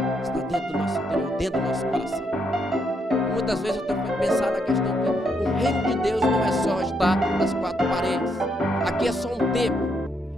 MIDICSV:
0, 0, Header, 1, 2, 480
1, 0, Start_track
1, 0, Key_signature, 0, "major"
1, 0, Tempo, 788436
1, 935, Time_signature, 2, 2, 24, 8
1, 6129, End_track
2, 0, Start_track
2, 0, Title_t, "Honky-tonk piano"
2, 0, Program_c, 0, 3
2, 0, Note_on_c, 0, 36, 71
2, 0, Note_on_c, 0, 48, 76
2, 0, Note_on_c, 0, 72, 64
2, 0, Note_on_c, 0, 76, 64
2, 0, Note_on_c, 0, 79, 76
2, 172, Note_off_c, 0, 36, 0
2, 173, Note_off_c, 0, 48, 0
2, 205, Note_on_c, 0, 60, 35
2, 209, Note_on_c, 0, 64, 43
2, 211, Note_on_c, 0, 67, 40
2, 255, Note_off_c, 0, 79, 0
2, 308, Note_off_c, 0, 72, 0
2, 308, Note_off_c, 0, 76, 0
2, 326, Note_on_c, 0, 77, 80
2, 340, Note_off_c, 0, 60, 0
2, 343, Note_off_c, 0, 64, 0
2, 344, Note_off_c, 0, 67, 0
2, 449, Note_on_c, 0, 31, 67
2, 450, Note_on_c, 0, 43, 69
2, 558, Note_off_c, 0, 77, 0
2, 580, Note_on_c, 0, 76, 83
2, 656, Note_off_c, 0, 31, 0
2, 656, Note_off_c, 0, 43, 0
2, 692, Note_on_c, 0, 74, 73
2, 695, Note_on_c, 0, 60, 49
2, 697, Note_off_c, 0, 76, 0
2, 700, Note_on_c, 0, 64, 45
2, 702, Note_on_c, 0, 67, 52
2, 827, Note_off_c, 0, 60, 0
2, 830, Note_off_c, 0, 64, 0
2, 832, Note_off_c, 0, 67, 0
2, 921, Note_off_c, 0, 74, 0
2, 935, Note_on_c, 0, 76, 80
2, 936, Note_on_c, 0, 36, 74
2, 937, Note_on_c, 0, 48, 77
2, 939, Note_on_c, 0, 67, 61
2, 941, Note_on_c, 0, 72, 60
2, 1127, Note_off_c, 0, 76, 0
2, 1140, Note_off_c, 0, 36, 0
2, 1140, Note_off_c, 0, 48, 0
2, 1160, Note_off_c, 0, 67, 0
2, 1161, Note_off_c, 0, 72, 0
2, 1176, Note_on_c, 0, 77, 69
2, 1178, Note_on_c, 0, 60, 38
2, 1180, Note_on_c, 0, 64, 37
2, 1184, Note_on_c, 0, 67, 43
2, 1293, Note_on_c, 0, 76, 77
2, 1295, Note_off_c, 0, 77, 0
2, 1309, Note_off_c, 0, 60, 0
2, 1311, Note_off_c, 0, 64, 0
2, 1313, Note_off_c, 0, 67, 0
2, 1416, Note_on_c, 0, 31, 73
2, 1417, Note_on_c, 0, 43, 73
2, 1522, Note_off_c, 0, 76, 0
2, 1541, Note_on_c, 0, 77, 78
2, 1619, Note_off_c, 0, 31, 0
2, 1620, Note_off_c, 0, 43, 0
2, 1655, Note_on_c, 0, 76, 89
2, 1657, Note_off_c, 0, 77, 0
2, 1659, Note_on_c, 0, 60, 46
2, 1661, Note_on_c, 0, 64, 46
2, 1664, Note_on_c, 0, 67, 57
2, 1790, Note_off_c, 0, 60, 0
2, 1790, Note_off_c, 0, 64, 0
2, 1793, Note_off_c, 0, 67, 0
2, 1882, Note_off_c, 0, 76, 0
2, 1890, Note_on_c, 0, 75, 80
2, 1891, Note_on_c, 0, 36, 72
2, 1891, Note_on_c, 0, 48, 86
2, 1897, Note_on_c, 0, 69, 64
2, 1897, Note_on_c, 0, 72, 60
2, 2095, Note_off_c, 0, 48, 0
2, 2096, Note_off_c, 0, 36, 0
2, 2135, Note_on_c, 0, 60, 44
2, 2137, Note_on_c, 0, 57, 38
2, 2141, Note_on_c, 0, 66, 48
2, 2178, Note_off_c, 0, 75, 0
2, 2230, Note_off_c, 0, 69, 0
2, 2230, Note_off_c, 0, 72, 0
2, 2247, Note_on_c, 0, 74, 83
2, 2266, Note_off_c, 0, 60, 0
2, 2267, Note_off_c, 0, 57, 0
2, 2270, Note_off_c, 0, 66, 0
2, 2367, Note_on_c, 0, 48, 71
2, 2368, Note_on_c, 0, 36, 78
2, 2440, Note_off_c, 0, 74, 0
2, 2491, Note_on_c, 0, 72, 77
2, 2572, Note_off_c, 0, 36, 0
2, 2572, Note_off_c, 0, 48, 0
2, 2608, Note_off_c, 0, 72, 0
2, 2610, Note_on_c, 0, 75, 90
2, 2613, Note_on_c, 0, 57, 52
2, 2615, Note_on_c, 0, 60, 46
2, 2617, Note_on_c, 0, 72, 63
2, 2620, Note_on_c, 0, 69, 59
2, 2621, Note_on_c, 0, 66, 49
2, 2743, Note_off_c, 0, 57, 0
2, 2745, Note_off_c, 0, 60, 0
2, 2749, Note_off_c, 0, 66, 0
2, 2849, Note_on_c, 0, 36, 80
2, 2851, Note_on_c, 0, 48, 90
2, 3051, Note_off_c, 0, 36, 0
2, 3052, Note_off_c, 0, 48, 0
2, 3063, Note_off_c, 0, 75, 0
2, 3066, Note_off_c, 0, 72, 0
2, 3067, Note_off_c, 0, 69, 0
2, 3084, Note_on_c, 0, 74, 77
2, 3086, Note_on_c, 0, 57, 45
2, 3089, Note_on_c, 0, 60, 49
2, 3092, Note_on_c, 0, 66, 54
2, 3200, Note_on_c, 0, 75, 82
2, 3205, Note_off_c, 0, 74, 0
2, 3217, Note_off_c, 0, 57, 0
2, 3219, Note_off_c, 0, 60, 0
2, 3222, Note_off_c, 0, 66, 0
2, 3319, Note_on_c, 0, 48, 74
2, 3321, Note_on_c, 0, 36, 83
2, 3429, Note_off_c, 0, 75, 0
2, 3443, Note_on_c, 0, 77, 96
2, 3524, Note_off_c, 0, 48, 0
2, 3525, Note_off_c, 0, 36, 0
2, 3557, Note_on_c, 0, 78, 86
2, 3562, Note_on_c, 0, 57, 53
2, 3563, Note_off_c, 0, 77, 0
2, 3564, Note_on_c, 0, 60, 51
2, 3566, Note_on_c, 0, 66, 57
2, 3693, Note_off_c, 0, 57, 0
2, 3695, Note_off_c, 0, 60, 0
2, 3697, Note_off_c, 0, 66, 0
2, 3750, Note_off_c, 0, 78, 0
2, 3788, Note_on_c, 0, 81, 111
2, 3790, Note_on_c, 0, 36, 76
2, 3792, Note_on_c, 0, 48, 88
2, 3796, Note_on_c, 0, 72, 80
2, 3796, Note_on_c, 0, 76, 83
2, 3998, Note_off_c, 0, 36, 0
2, 3999, Note_off_c, 0, 48, 0
2, 4037, Note_on_c, 0, 55, 48
2, 4039, Note_on_c, 0, 60, 55
2, 4039, Note_on_c, 0, 64, 54
2, 4079, Note_off_c, 0, 81, 0
2, 4132, Note_off_c, 0, 72, 0
2, 4132, Note_off_c, 0, 76, 0
2, 4153, Note_on_c, 0, 79, 85
2, 4169, Note_off_c, 0, 55, 0
2, 4171, Note_off_c, 0, 60, 0
2, 4171, Note_off_c, 0, 64, 0
2, 4275, Note_on_c, 0, 31, 88
2, 4275, Note_on_c, 0, 43, 81
2, 4383, Note_off_c, 0, 79, 0
2, 4395, Note_on_c, 0, 77, 91
2, 4479, Note_off_c, 0, 31, 0
2, 4479, Note_off_c, 0, 43, 0
2, 4504, Note_on_c, 0, 76, 93
2, 4507, Note_on_c, 0, 55, 55
2, 4507, Note_on_c, 0, 60, 49
2, 4511, Note_on_c, 0, 64, 55
2, 4516, Note_off_c, 0, 77, 0
2, 4641, Note_off_c, 0, 60, 0
2, 4642, Note_off_c, 0, 55, 0
2, 4645, Note_off_c, 0, 64, 0
2, 4701, Note_off_c, 0, 76, 0
2, 4743, Note_on_c, 0, 77, 90
2, 4746, Note_on_c, 0, 41, 86
2, 4747, Note_on_c, 0, 29, 86
2, 4751, Note_on_c, 0, 72, 75
2, 4752, Note_on_c, 0, 69, 67
2, 4955, Note_off_c, 0, 29, 0
2, 4955, Note_off_c, 0, 41, 0
2, 4992, Note_on_c, 0, 57, 50
2, 4994, Note_on_c, 0, 60, 46
2, 4997, Note_on_c, 0, 65, 49
2, 5037, Note_off_c, 0, 77, 0
2, 5090, Note_off_c, 0, 72, 0
2, 5091, Note_off_c, 0, 69, 0
2, 5114, Note_on_c, 0, 79, 82
2, 5118, Note_on_c, 0, 71, 62
2, 5121, Note_on_c, 0, 74, 65
2, 5126, Note_off_c, 0, 57, 0
2, 5128, Note_off_c, 0, 60, 0
2, 5130, Note_off_c, 0, 65, 0
2, 5235, Note_on_c, 0, 31, 80
2, 5236, Note_on_c, 0, 43, 86
2, 5342, Note_off_c, 0, 71, 0
2, 5344, Note_off_c, 0, 74, 0
2, 5346, Note_off_c, 0, 79, 0
2, 5361, Note_on_c, 0, 76, 85
2, 5442, Note_off_c, 0, 31, 0
2, 5443, Note_off_c, 0, 43, 0
2, 5475, Note_on_c, 0, 74, 66
2, 5480, Note_on_c, 0, 55, 47
2, 5481, Note_off_c, 0, 76, 0
2, 5482, Note_on_c, 0, 59, 43
2, 5484, Note_on_c, 0, 65, 52
2, 5613, Note_off_c, 0, 55, 0
2, 5615, Note_off_c, 0, 59, 0
2, 5617, Note_off_c, 0, 65, 0
2, 5708, Note_off_c, 0, 74, 0
2, 5719, Note_on_c, 0, 36, 75
2, 5719, Note_on_c, 0, 72, 73
2, 5722, Note_on_c, 0, 48, 78
2, 5725, Note_on_c, 0, 64, 57
2, 5726, Note_on_c, 0, 67, 56
2, 5928, Note_off_c, 0, 36, 0
2, 5929, Note_off_c, 0, 48, 0
2, 5960, Note_off_c, 0, 64, 0
2, 5964, Note_on_c, 0, 55, 35
2, 5967, Note_on_c, 0, 60, 38
2, 5970, Note_on_c, 0, 64, 40
2, 6099, Note_off_c, 0, 55, 0
2, 6101, Note_off_c, 0, 60, 0
2, 6103, Note_off_c, 0, 64, 0
2, 6129, Note_off_c, 0, 67, 0
2, 6129, Note_off_c, 0, 72, 0
2, 6129, End_track
0, 0, End_of_file